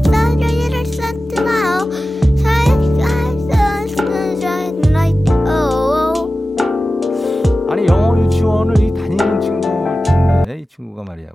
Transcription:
0.04 fingered electric bass D2, tine electric piano F#3 C#4 D4 E4 A4, kick, closed hi-hat
0.48 closed hi-hat
0.92 closed hi-hat
1.35 tine electric piano F#3 C#4 D4 E4 A4, cross-stick, closed hi-hat
1.80 closed hi-hat
2.22 fingered electric bass C#2, kick, closed hi-hat
2.66 fingered electric bass D2, tine electric piano F#3 C#4 D4 E4 A4, kick, closed hi-hat
3.09 closed hi-hat
3.53 kick, closed hi-hat
3.96 tine electric piano F#3 C#4 D4 E4 A4, cross-stick, closed hi-hat
4.06 tine electric piano B4
4.41 closed hi-hat
4.83 fingered electric bass G1, kick, closed hi-hat
5.27 fingered electric bass A#1, tine electric piano A#3 C4 D4 F4 A4, kick, closed hi-hat
5.71 closed hi-hat
6.15 closed hi-hat
6.57 tine electric piano A#3 C4 D4 F4 G4, cross-stick, closed hi-hat
7.02 tine electric piano A#4 D5, closed hi-hat
7.24 tine electric piano A4 C5
7.44 tine electric piano G4 A#4, kick, closed hi-hat
7.67 tine electric piano F4 A4
7.88 fingered electric bass F1, tine electric piano G3 C4 E4 F4 A4, kick, closed hi-hat
8.32 closed hi-hat
8.75 kick, closed hi-hat
9.18 tine electric piano G3 C4 E4 F4 G4 A4 E5, cross-stick, closed hi-hat
9.63 tine electric piano D5 F5 A5, closed hi-hat
9.86 tine electric piano E5 G5
10.05 fingered electric bass F1, tine electric piano F5 A5, closed hi-hat
10.29 tine electric piano D5 F5

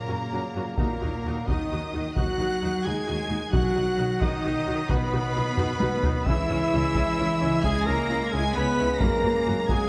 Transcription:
Already playing: cello section A#2, trombone section C#3 F#3, trumpet A#3, french horn section A#3, violin section A#4 A#5
0.09 double bass section F#2, viola section C#4 F#4
0.32 double bass section F#2, viola section C#4 F#4
0.55 double bass section F#2, viola section C#4 F#4
0.77 double bass section D#2, cello section A#2, trombone section D#3, french horn section A#3, trumpet A#3, viola section D#4 F#4, violin section A#4 A#5, taiko
1.02 double bass section D#2, viola section D#4 F#4
1.25 double bass section D#2, viola section D#4 F#4
1.48 double bass section D#2, cello section D#3, french horn section D#4, trumpet D#4, viola section D#4 F#4, violin section D#5 D#6, taiko
1.71 double bass section D#2, viola section D#4 F#4
1.94 double bass section D#2, viola section D#4 F#4
2.16 double bass section D#2, cello section F#3, viola section D#4 F#4, french horn section F#4, trumpet F#4, violin section F#5 F#6, taiko
2.39 double bass section D#2, viola section D#4 F#4
2.62 double bass section D#2, viola section D#4 F#4
2.84 double bass section D#2, cello section G#3, viola section D#4 F#4, trumpet G#4, french horn section G#4, violin section G#5 G#6
3.08 double bass section D#2, viola section D#4 F#4
3.29 double bass section D#2, viola section D#4 F#4
3.52 double bass section B1, trombone section F#3, cello section F#3, viola section D#4 F#4, french horn section F#4, trumpet F#4, violin section F#5 F#6, taiko
3.75 double bass section B1, viola section D#4 F#4
3.98 double bass section B1, viola section D#4 F#4
4.20 double bass section B1, cello section D#3, viola section D#4 F#4, trumpet D#4, french horn section D#4, violin section D#5 D#6, taiko
4.44 double bass section B1, viola section D#4 F#4
4.67 double bass section B1, viola section D#4 F#4
4.89 double bass section B1, cello section B2, french horn section B3, trumpet B3, viola section D#4 F#4, violin section B4 B5, taiko
5.13 double bass section B1, viola section D#4 F#4
5.35 double bass section B1, viola section D#4 F#4
5.57 double bass section B1, viola section D#4 F#4, taiko low-mid
5.80 double bass section B1, viola section D#4 F#4, taiko high
6.03 double bass section B1, viola section D#4 F#4, taiko low
6.26 double bass section C#2, trombone section C#3 G#3, cello section E3, viola section C#4 E4, trumpet E4, french horn section E4, violin section E5 E6, taiko
6.50 double bass section C#2, viola section C#4 E4, taiko low-mid
6.73 double bass section C#2, viola section C#4 E4
6.95 double bass section C#2, viola section C#4 E4, taiko
7.19 double bass section C#2, viola section C#4 E4
7.42 double bass section C#2, viola section C#4 E4
7.63 double bass section C#2, cello section G#3, viola section C#4 E4, french horn section G#4, trumpet G#4, violin section G#5 G#6, taiko
7.85 double bass section C#2, cello section A#3, viola section C#4 E4, french horn section A#4, trumpet A#4, violin section A#5 A#6
8.10 double bass section C#2, viola section C#4 E4
8.29 cello section G#3, french horn section G#4, trumpet G#4, violin section G#6
8.34 double bass section C#2, viola section C#4 E4, violin section G#5
8.55 double bass section C#2, cello section B3, viola section C#4 E4, trumpet B4, french horn section B4, violin section B5 B6
8.79 double bass section C#2, viola section C#4 E4
9.00 double bass section F#2, cello section A#3, viola section A#3 F#4, trumpet A#4, french horn section A#4, violin section A#5 A#6, taiko
9.23 double bass section F#2, viola section A#3 F#4, taiko low-mid
9.47 double bass section F#2, viola section A#3 F#4
9.68 double bass section F#2, trombone section F#3, cello section G#3, viola section A#3 F#4, trumpet G#4, french horn section G#4, violin section G#5 G#6, taiko

